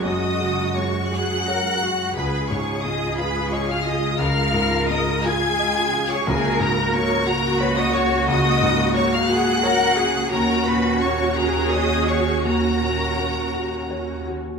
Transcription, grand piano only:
\new Staff \with { instrumentName = "Grand piano" } { \time 6/8 \key fis \major \tempo 4. = 58 <fis, fis'>8 cis8 gis8 fis'8 cis''8 fis'8 | cis,8 gis,8 gis8 eis'8 dis''8 eis'8 | cis,8 gis,8 gis8 eis'8 dis''8 eis'8 | cis,8 gis,8 ais8 fis'8 cis''8 fis'8 |
cis,8 gis,8 ais8 fis'8 cis''8 fis'8 | dis,8 ais,8 ais8 fis'8 cis''8 fis'8 | dis,8 ais,8 ais8 fis'8 cis''8 fis'8 | }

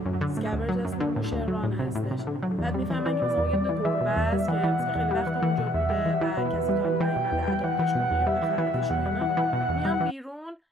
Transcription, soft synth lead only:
\new Staff \with { instrumentName = "Soft synth lead" } { \time 4/4 \key e \minor \tempo 4 = 95 r1 | d''2 e''4 fis''4 | fis''4 e''4 b'4 g''4 | fis''4 e''4 fis''2 | }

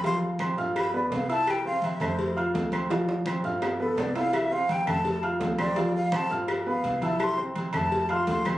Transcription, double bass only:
\new Staff \with { instrumentName = "Double bass" } { \clef bass \time 4/4 \key c \major \tempo 4 = 168 d,4. g,,4. c,4~ | c,4. f,4. d,4~ | d,4. g,,4. c,4~ | c,4. f,4. d,4~ |
d,4. g,,4. c,4~ | c,4. f,4. d,4 | }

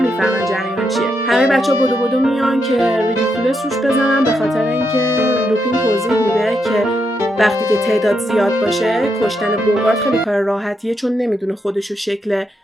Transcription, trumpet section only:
\new Staff \with { instrumentName = "Trumpet section" } { \time 4/4 \key f \lydian \tempo 4 = 164 a'8 c''4 d''8 c''8 d''4 e''8 | d''2~ d''16 r8. c''8 c''8 | a'8 c''4 d''8 c''8 d''4 e''8 | dis''2. c''8 c''8~ |
c''8 a'4 c''4 bes'4 a'8 | c''2~ c''16 r8. c''8 c''8 | a'8 c''4 d''8 c''8 d''4 f''8 | }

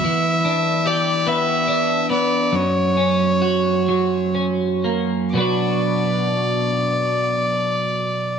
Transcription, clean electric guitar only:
\new Staff \with { instrumentName = "Clean electric guitar" } { \time 6/8 \key b \minor \tempo 4. = 43 e8 d'8 g'8 b8 d'8 b8 | fis,8 cis'8 fis'8 fis8 cis'8 ais8 | <b, fis b d' fis'>2. | }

